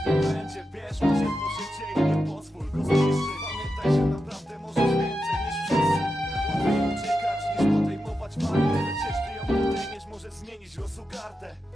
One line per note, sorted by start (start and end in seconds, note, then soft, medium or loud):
0.00 0.54 G5 medium
0.06 0.26 G1 medium
0.06 0.26 G2 medium
0.06 0.26 E3 medium
0.06 0.26 G3 medium
0.06 0.26 C4 medium
0.06 0.26 E4 medium
0.06 0.26 G4 medium
1.01 1.22 C#2 medium
1.01 1.22 C#3 medium
1.01 1.22 D#3 medium
1.01 1.22 G#3 medium
1.01 1.21 C#4 medium
1.01 1.22 C#4 medium
1.01 1.21 D#4 medium
1.01 1.21 F4 medium
1.01 1.22 F4 medium
1.01 1.12 A#5 medium
1.13 1.25 G#5 medium
1.25 1.49 C6 medium
1.49 1.61 C#6 medium
1.60 1.84 A#5 medium
1.95 2.16 G#1 medium
1.95 2.16 G#2 medium
1.95 2.16 D#3 medium
1.95 2.16 G#3 medium
1.95 2.16 C#4 medium
1.95 2.16 D#4 medium
1.95 2.16 F4 medium
2.73 2.79 E2 soft
2.78 2.84 F2 medium
2.84 2.90 F#2 medium
2.89 3.10 G1 medium
2.89 3.10 G2 medium
2.89 3.10 D3 medium
2.89 3.10 G3 medium
2.89 3.10 B3 medium
2.89 3.10 D4 medium
2.89 3.10 G4 medium
2.89 3.01 C#6 medium
3.02 3.14 B5 medium
3.14 3.36 C#6 medium
3.38 3.49 D6 medium
3.50 3.73 B5 medium
3.83 4.04 D2 medium
3.83 4.04 D3 medium
3.83 4.04 G3 medium
3.83 4.03 B3 medium
3.83 4.04 B3 medium
3.83 4.03 D4 medium
3.83 4.03 G4 medium
3.83 4.04 G4 medium
4.76 4.97 C2 medium
4.76 4.97 C3 medium
4.76 4.96 E3 medium
4.76 4.96 A#3 medium
4.76 4.97 A#3 medium
4.76 4.96 C4 medium
4.76 4.97 C4 medium
4.76 4.96 E4 medium
4.76 4.97 G4 medium
4.76 4.88 G#5 loud
4.89 5.00 G5 medium
5.00 5.24 G#5 medium
5.23 5.35 A#5 loud
5.35 5.47 G5 medium
5.46 5.70 G#5 medium
5.70 5.91 G1 medium
5.70 5.91 G2 medium
5.70 5.90 E3 medium
5.70 5.90 A#3 medium
5.70 5.90 C4 medium
5.70 5.91 C4 medium
5.70 5.90 E4 medium
5.70 5.91 G4 medium
5.70 5.92 A#5 loud
5.94 6.65 G5 medium
6.48 6.53 A#1 soft
6.53 6.59 B1 medium
6.60 6.65 C2 medium
6.64 6.85 C#2 medium
6.64 6.85 C#3 medium
6.64 6.85 F3 medium
6.64 6.84 G#3 medium
6.64 6.85 G#3 medium
6.64 6.84 C#4 medium
6.64 6.85 C#4 medium
6.64 6.84 F4 medium
6.64 6.85 G#4 medium
6.64 8.06 F5 medium
7.58 7.79 G#1 medium
7.58 7.79 G#2 medium
7.58 7.79 F3 medium
7.58 7.78 G#3 medium
7.58 7.79 G#3 medium
7.58 7.79 C#4 medium
7.58 7.78 F4 medium
7.58 7.79 G#4 medium
8.36 8.42 E2 soft
8.42 8.48 F2 medium
8.49 8.54 F#2 medium
8.53 8.74 G1 medium
8.53 8.74 G2 medium
8.53 8.74 C#3 medium
8.53 8.74 G3 medium
8.53 8.74 A#3 medium
8.53 8.74 C#4 medium
8.53 8.74 G4 medium
8.53 8.66 G5 medium
8.66 8.78 G#5 medium
8.79 9.02 A#5 medium
9.02 9.14 G5 medium
9.14 9.25 F5 medium
9.26 9.48 G5 medium
9.48 9.68 C#2 medium
9.48 9.68 C#3 medium
9.48 9.69 G3 medium
9.48 9.68 A#3 medium
9.48 9.68 C#4 medium
9.48 9.68 G4 medium
9.48 9.69 G4 medium
9.48 9.94 G5 medium